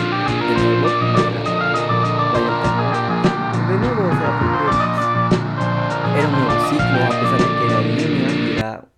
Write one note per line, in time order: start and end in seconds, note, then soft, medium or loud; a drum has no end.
0.00 0.20 A#1 medium
0.00 0.55 A#2 medium
0.00 0.57 D3 medium
0.00 0.85 A#3 medium
0.00 1.44 D4 medium
0.00 0.12 F4 medium
0.00 0.26 F4 medium
0.12 0.27 G4 medium
0.26 0.39 A#2 medium
0.26 2.34 F4 medium
0.26 0.40 G#4 medium
0.26 kick medium
0.26 closed hi-hat medium
0.41 0.57 A#4 medium
0.55 0.81 A#1 loud
0.55 2.63 A#2 medium
0.55 0.83 C5 medium
0.55 kick loud
0.55 closed hi-hat medium
0.85 1.75 A#3 medium
0.85 1.01 D5 medium
0.85 closed hi-hat medium
1.01 1.38 A#1 medium
1.01 1.16 D#5 medium
1.15 2.64 D3 medium
1.15 1.28 D5 loud
1.15 snare loud
1.15 closed hi-hat loud
1.44 1.71 A#1 medium
1.44 2.04 D4 medium
1.44 1.61 D#5 loud
1.44 closed hi-hat medium
1.61 1.74 F5 loud
1.74 2.93 A#3 medium
1.74 1.90 D#5 loud
1.74 closed hi-hat medium
1.89 2.27 A#1 medium
1.89 2.03 D5 medium
2.03 3.54 D4 medium
2.03 2.18 D#5 medium
2.03 closed hi-hat medium
2.19 2.34 D5 loud
2.34 2.47 A#2 medium
2.34 4.41 F4 medium
2.34 2.48 C5 medium
2.34 kick medium
2.34 closed hi-hat medium
2.48 2.79 A#4 medium
2.63 2.88 A#1 medium
2.63 4.71 A#2 medium
2.63 kick loud
2.63 closed hi-hat loud
2.78 2.94 G#4 medium
2.92 3.82 A#3 medium
2.92 3.08 G4 medium
2.92 closed hi-hat medium
3.08 3.45 A#1 medium
3.08 3.24 G#4 medium
3.23 4.71 D3 medium
3.23 3.51 G4 medium
3.23 snare loud
3.23 closed hi-hat medium
3.52 3.77 A#1 medium
3.52 4.12 D4 medium
3.52 closed hi-hat medium
3.82 5.01 A#3 medium
3.82 kick loud
3.82 snare medium
3.96 4.33 A#1 medium
4.10 5.59 D4 medium
4.10 4.27 G#4 medium
4.10 high tom medium
4.24 4.37 A#4 medium
4.24 mid tom medium
4.38 4.54 A#2 medium
4.38 6.49 F4 medium
4.38 4.53 A#4 medium
4.38 mid tom medium
4.53 4.70 C5 medium
4.68 4.96 A#1 medium
4.68 4.85 D5 loud
4.72 6.78 A#2 medium
4.72 kick loud
4.72 closed hi-hat medium
4.72 splash medium
4.80 4.98 D#5 loud
4.98 5.89 A#3 medium
4.98 5.27 D5 medium
5.02 closed hi-hat medium
5.15 5.52 A#1 medium
5.31 6.79 D3 medium
5.31 snare loud
5.31 closed hi-hat medium
5.58 5.85 A#1 medium
5.58 6.19 D4 medium
5.58 5.90 C5 medium
5.58 closed hi-hat medium
5.90 7.08 A#3 medium
5.90 6.06 A#4 medium
5.90 closed hi-hat medium
6.04 6.42 A#1 loud
6.04 6.20 G#4 medium
6.19 7.68 D4 medium
6.19 6.26 A#4 medium
6.19 closed hi-hat medium
6.33 6.48 C5 medium
6.49 6.62 A#2 medium
6.49 8.56 F4 medium
6.49 6.64 D5 medium
6.49 kick medium
6.49 closed hi-hat medium
6.63 6.70 D#5 medium
6.79 7.04 A#1 medium
6.79 8.61 A#2 medium
6.79 6.94 F5 medium
6.79 kick loud
6.79 closed hi-hat medium
6.94 7.08 G5 loud
7.08 7.98 A#3 medium
7.08 7.23 D#5 medium
7.08 snare soft
7.08 closed hi-hat medium
7.24 7.60 A#1 medium
7.24 7.79 D5 medium
7.38 8.61 D3 medium
7.38 snare loud
7.38 closed hi-hat loud
7.67 7.92 A#1 medium
7.67 8.27 D4 medium
7.67 closed hi-hat medium
7.98 8.61 A#3 medium
7.98 closed hi-hat loud
8.12 8.49 A#1 medium
8.27 8.61 D4 medium
8.27 closed hi-hat medium
8.56 8.61 A#2 medium
8.56 8.61 F4 medium
8.56 kick medium
8.56 closed hi-hat medium